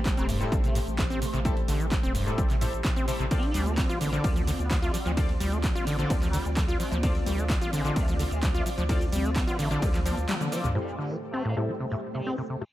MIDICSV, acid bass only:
0, 0, Header, 1, 2, 480
1, 0, Start_track
1, 0, Key_signature, 0, "minor"
1, 0, Tempo, 465116
1, 1496, Time_signature, 4, 2, 24, 8
1, 13060, End_track
2, 0, Start_track
2, 0, Title_t, "Acid bass"
2, 0, Program_c, 0, 38
2, 178, Note_on_c, 0, 60, 102
2, 276, Note_off_c, 0, 60, 0
2, 297, Note_on_c, 0, 43, 76
2, 418, Note_on_c, 0, 45, 97
2, 434, Note_off_c, 0, 43, 0
2, 537, Note_on_c, 0, 57, 107
2, 552, Note_off_c, 0, 45, 0
2, 577, Note_off_c, 0, 57, 0
2, 659, Note_on_c, 0, 48, 77
2, 724, Note_off_c, 0, 48, 0
2, 776, Note_on_c, 0, 45, 104
2, 817, Note_off_c, 0, 45, 0
2, 1017, Note_on_c, 0, 48, 84
2, 1084, Note_off_c, 0, 48, 0
2, 1139, Note_on_c, 0, 60, 103
2, 1236, Note_off_c, 0, 60, 0
2, 1257, Note_on_c, 0, 48, 77
2, 1297, Note_off_c, 0, 48, 0
2, 1379, Note_on_c, 0, 48, 76
2, 1444, Note_off_c, 0, 48, 0
2, 1497, Note_on_c, 0, 45, 102
2, 1537, Note_off_c, 0, 45, 0
2, 1737, Note_on_c, 0, 50, 78
2, 1859, Note_on_c, 0, 52, 79
2, 1874, Note_off_c, 0, 50, 0
2, 1924, Note_off_c, 0, 52, 0
2, 2099, Note_on_c, 0, 60, 100
2, 2196, Note_off_c, 0, 60, 0
2, 2217, Note_on_c, 0, 43, 79
2, 2339, Note_on_c, 0, 45, 100
2, 2354, Note_off_c, 0, 43, 0
2, 2457, Note_on_c, 0, 57, 106
2, 2472, Note_off_c, 0, 45, 0
2, 2497, Note_off_c, 0, 57, 0
2, 2579, Note_on_c, 0, 48, 78
2, 2644, Note_off_c, 0, 48, 0
2, 2697, Note_on_c, 0, 45, 107
2, 2737, Note_off_c, 0, 45, 0
2, 2936, Note_on_c, 0, 48, 85
2, 3004, Note_off_c, 0, 48, 0
2, 3059, Note_on_c, 0, 60, 102
2, 3156, Note_off_c, 0, 60, 0
2, 3177, Note_on_c, 0, 48, 76
2, 3217, Note_off_c, 0, 48, 0
2, 3299, Note_on_c, 0, 48, 78
2, 3364, Note_off_c, 0, 48, 0
2, 3417, Note_on_c, 0, 50, 107
2, 3457, Note_off_c, 0, 50, 0
2, 3658, Note_on_c, 0, 55, 78
2, 3780, Note_on_c, 0, 57, 81
2, 3795, Note_off_c, 0, 55, 0
2, 3844, Note_off_c, 0, 57, 0
2, 4019, Note_on_c, 0, 65, 104
2, 4116, Note_off_c, 0, 65, 0
2, 4138, Note_on_c, 0, 50, 106
2, 4238, Note_off_c, 0, 50, 0
2, 4259, Note_on_c, 0, 50, 100
2, 4377, Note_on_c, 0, 62, 106
2, 4393, Note_off_c, 0, 50, 0
2, 4417, Note_off_c, 0, 62, 0
2, 4498, Note_on_c, 0, 53, 79
2, 4563, Note_off_c, 0, 53, 0
2, 4616, Note_on_c, 0, 50, 105
2, 4657, Note_off_c, 0, 50, 0
2, 4856, Note_on_c, 0, 53, 84
2, 4923, Note_off_c, 0, 53, 0
2, 4977, Note_on_c, 0, 65, 108
2, 5075, Note_off_c, 0, 65, 0
2, 5096, Note_on_c, 0, 53, 78
2, 5136, Note_off_c, 0, 53, 0
2, 5217, Note_on_c, 0, 53, 76
2, 5283, Note_off_c, 0, 53, 0
2, 5336, Note_on_c, 0, 50, 106
2, 5376, Note_off_c, 0, 50, 0
2, 5576, Note_on_c, 0, 55, 79
2, 5698, Note_on_c, 0, 57, 76
2, 5713, Note_off_c, 0, 55, 0
2, 5763, Note_off_c, 0, 57, 0
2, 5938, Note_on_c, 0, 65, 99
2, 6036, Note_off_c, 0, 65, 0
2, 6057, Note_on_c, 0, 50, 103
2, 6157, Note_off_c, 0, 50, 0
2, 6179, Note_on_c, 0, 50, 94
2, 6297, Note_on_c, 0, 62, 106
2, 6313, Note_off_c, 0, 50, 0
2, 6337, Note_off_c, 0, 62, 0
2, 6418, Note_on_c, 0, 53, 81
2, 6483, Note_off_c, 0, 53, 0
2, 6537, Note_on_c, 0, 50, 100
2, 6577, Note_off_c, 0, 50, 0
2, 6777, Note_on_c, 0, 53, 88
2, 6844, Note_off_c, 0, 53, 0
2, 6898, Note_on_c, 0, 65, 102
2, 6996, Note_off_c, 0, 65, 0
2, 7016, Note_on_c, 0, 53, 78
2, 7056, Note_off_c, 0, 53, 0
2, 7138, Note_on_c, 0, 53, 77
2, 7203, Note_off_c, 0, 53, 0
2, 7257, Note_on_c, 0, 50, 106
2, 7297, Note_off_c, 0, 50, 0
2, 7497, Note_on_c, 0, 55, 81
2, 7619, Note_on_c, 0, 57, 75
2, 7634, Note_off_c, 0, 55, 0
2, 7683, Note_off_c, 0, 57, 0
2, 7858, Note_on_c, 0, 65, 104
2, 7956, Note_off_c, 0, 65, 0
2, 7977, Note_on_c, 0, 50, 101
2, 8077, Note_off_c, 0, 50, 0
2, 8099, Note_on_c, 0, 50, 96
2, 8217, Note_on_c, 0, 62, 105
2, 8232, Note_off_c, 0, 50, 0
2, 8257, Note_off_c, 0, 62, 0
2, 8338, Note_on_c, 0, 53, 80
2, 8403, Note_off_c, 0, 53, 0
2, 8456, Note_on_c, 0, 50, 102
2, 8496, Note_off_c, 0, 50, 0
2, 8696, Note_on_c, 0, 53, 86
2, 8763, Note_off_c, 0, 53, 0
2, 8818, Note_on_c, 0, 65, 99
2, 8916, Note_off_c, 0, 65, 0
2, 8936, Note_on_c, 0, 53, 77
2, 8976, Note_off_c, 0, 53, 0
2, 9059, Note_on_c, 0, 53, 76
2, 9124, Note_off_c, 0, 53, 0
2, 9176, Note_on_c, 0, 50, 104
2, 9217, Note_off_c, 0, 50, 0
2, 9416, Note_on_c, 0, 55, 77
2, 9538, Note_on_c, 0, 57, 74
2, 9553, Note_off_c, 0, 55, 0
2, 9603, Note_off_c, 0, 57, 0
2, 9777, Note_on_c, 0, 65, 98
2, 9876, Note_off_c, 0, 65, 0
2, 9896, Note_on_c, 0, 50, 100
2, 9997, Note_off_c, 0, 50, 0
2, 10018, Note_on_c, 0, 50, 95
2, 10137, Note_on_c, 0, 62, 104
2, 10152, Note_off_c, 0, 50, 0
2, 10177, Note_off_c, 0, 62, 0
2, 10258, Note_on_c, 0, 53, 80
2, 10323, Note_off_c, 0, 53, 0
2, 10376, Note_on_c, 0, 53, 78
2, 10477, Note_off_c, 0, 53, 0
2, 10615, Note_on_c, 0, 55, 109
2, 10683, Note_off_c, 0, 55, 0
2, 10738, Note_on_c, 0, 50, 79
2, 10856, Note_on_c, 0, 53, 77
2, 10872, Note_off_c, 0, 50, 0
2, 10957, Note_off_c, 0, 53, 0
2, 11096, Note_on_c, 0, 45, 98
2, 11137, Note_off_c, 0, 45, 0
2, 11336, Note_on_c, 0, 50, 77
2, 11458, Note_on_c, 0, 52, 70
2, 11474, Note_off_c, 0, 50, 0
2, 11523, Note_off_c, 0, 52, 0
2, 11698, Note_on_c, 0, 60, 93
2, 11796, Note_off_c, 0, 60, 0
2, 11817, Note_on_c, 0, 45, 99
2, 11917, Note_off_c, 0, 45, 0
2, 11938, Note_on_c, 0, 45, 90
2, 12057, Note_on_c, 0, 57, 98
2, 12073, Note_off_c, 0, 45, 0
2, 12097, Note_off_c, 0, 57, 0
2, 12178, Note_on_c, 0, 48, 72
2, 12243, Note_off_c, 0, 48, 0
2, 12297, Note_on_c, 0, 45, 100
2, 12337, Note_off_c, 0, 45, 0
2, 12537, Note_on_c, 0, 48, 81
2, 12604, Note_off_c, 0, 48, 0
2, 12658, Note_on_c, 0, 60, 95
2, 12756, Note_off_c, 0, 60, 0
2, 12777, Note_on_c, 0, 48, 73
2, 12817, Note_off_c, 0, 48, 0
2, 12899, Note_on_c, 0, 48, 70
2, 12964, Note_off_c, 0, 48, 0
2, 13016, Note_on_c, 0, 45, 102
2, 13057, Note_off_c, 0, 45, 0
2, 13060, End_track
0, 0, End_of_file